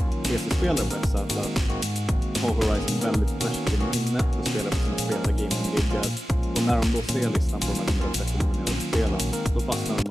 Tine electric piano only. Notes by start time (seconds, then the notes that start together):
Already playing: D#3 F#3
0.00 A#3 C#4 F4
0.50 D#3 F#3 A#3 C#4 F#4
0.90 D#3 G#3 A#3 C4 A#4
1.29 D#3 G#3 A#3 C4 F#4
1.69 D#3 G#3 A#3 C4 F#4
2.08 D#3 G#3 A#3 C4 F#4
2.61 D#3 A#3 B3 C#4 G#4
3.00 D#3 A#3 B3 C#4 A#4
3.40 D#3 A#3 B3 C#4 F#4
3.80 D#3 A#3 B3 C#4 F#4
4.19 D#3 A#3 B3 C#4 F#4
4.71 F3 G#3 A#3 C#4 G#4
5.11 F3 G#3 A#3 C#4 A#4
5.50 F3 G#3 A#3 C#4 F4
5.90 F3 G#3 A#3 C#4 F4
6.29 F3 G#3 A#3 C#4 F4
6.69 F3 G#3 A#3 C#4 F4
7.08 D#3 F#3 A#3 C#4 F4
7.61 D#3 F#3 A#3 C#4 F4
8.00 D#3 F#3 A#3 C#4 F4
8.39 D#3 F#3 A#3 C#4 F4
8.92 D#3 F#3 A#3 C#4 F#4
9.32 D#3 G#3 A#3 C4 A#4
9.71 D#3 G#3 A#3 C4 F#4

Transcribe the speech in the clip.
PC-spelare på FZ har Horizon väldigt färskt i minnet, har spelat på sina feta gaming-riggar och när de då ser listan på de här 130 nominerade spelen, då fastnar de